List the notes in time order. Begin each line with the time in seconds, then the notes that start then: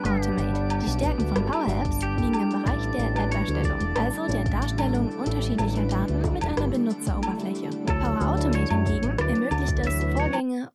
Already playing: G3 B3 D4 D7
0.04 G1 G3 D4 G4 B4 F#5, closed hi-hat, shaker
0.22 closed hi-hat, shaker
0.37 G1, shaker
0.52 G3 D4 D5 F#5, closed hi-hat, shaker
0.70 closed hi-hat, low woodblock, shaker
0.87 B1, closed hi-hat, shaker
1.01 G3 D4 F#4 B4, kick, shaker
1.19 D2, closed hi-hat, shaker
1.34 G1 G3 D4 F#4 A4, cross-stick, closed hi-hat, shaker
1.53 closed hi-hat, low woodblock, shaker
1.66 G1 G3 D4 F#4 E5, shaker
1.85 kick, closed hi-hat, shaker
2.01 G4, closed hi-hat, shaker
2.15 G3 D4 E4 A4, kick, closed hi-hat, shaker
2.33 D3 A3, low woodblock, shaker
2.51 closed hi-hat, shaker
2.63 A1 G3 D4 E4 A4, kick, closed hi-hat, shaker
2.68 D5
2.83 closed hi-hat
2.98 A1, shaker
3.14 G3 D4 E4 B4, closed hi-hat, low woodblock, shaker
3.32 C#5, closed hi-hat, shaker
3.48 D2, closed hi-hat, shaker
3.62 G3 D4 E4 A4 D5, kick, shaker
3.81 E1, closed hi-hat, shaker
3.95 A1 G3 D4 E4 G4, cross-stick, closed hi-hat, low woodblock, shaker
4.13 closed hi-hat, shaker
4.28 A1 G3 D4 E4 C#5, shaker
4.46 kick, closed hi-hat, shaker
4.62 closed hi-hat, shaker
4.77 G3 D4 E4 A4, closed hi-hat, low woodblock
4.94 shaker
5.11 shaker
5.25 A1 G3 D4 E4 A4, closed hi-hat, shaker
5.43 closed hi-hat, shaker
5.59 A1, high bongo, low woodblock, shaker
5.75 G3 D4 E4 B4, closed hi-hat, shaker
5.91 closed hi-hat, shaker
6.08 D2, closed hi-hat, shaker
6.23 G3 D4 E4 A4, kick, high bongo, shaker
6.41 E1, closed hi-hat, low woodblock, shaker
6.55 G1 G3 D4 E4 G4, cross-stick, closed hi-hat, shaker
6.75 closed hi-hat, shaker
6.90 shaker
7.07 kick, closed hi-hat, shaker
7.20 G3 D4 E4 A4, closed hi-hat, low woodblock, shaker
7.38 G3 D4 E4 G4, closed hi-hat, shaker
7.55 shaker
7.71 closed hi-hat, shaker
7.85 D2 E3 F#3 D4 E4 F#4 C#5, kick, closed hi-hat, low woodblock, shaker
7.90 A4
8.05 closed hi-hat, shaker
8.20 D2, shaker
8.36 F#3 D4 E4 D5, closed hi-hat, shaker
8.53 C#5, closed hi-hat, shaker
8.70 F#2, closed hi-hat, low woodblock
8.84 F#3 D4 E4 C#5, kick, shaker
9.03 A1, closed hi-hat, shaker
9.17 D2 F#3 D4 E4 B4, cross-stick, closed hi-hat, shaker
9.21 D5
9.35 closed hi-hat
9.51 D2, low woodblock, shaker
9.68 kick, closed hi-hat, shaker
9.82 F#3 D4 E4 C#5, closed hi-hat, shaker
9.87 E5
9.99 F#3 D4 E4 B4, closed hi-hat, shaker
10.16 C#5, shaker
10.33 low woodblock, shaker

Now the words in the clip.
Automate. Die Stärken von Power Apps liegen im Bereich der App-Erstellung, also der Darstellung unterschiedlicher Daten mit einer Benutzeroberfläche. Power Automate hingegen ermöglicht es, Vorgänge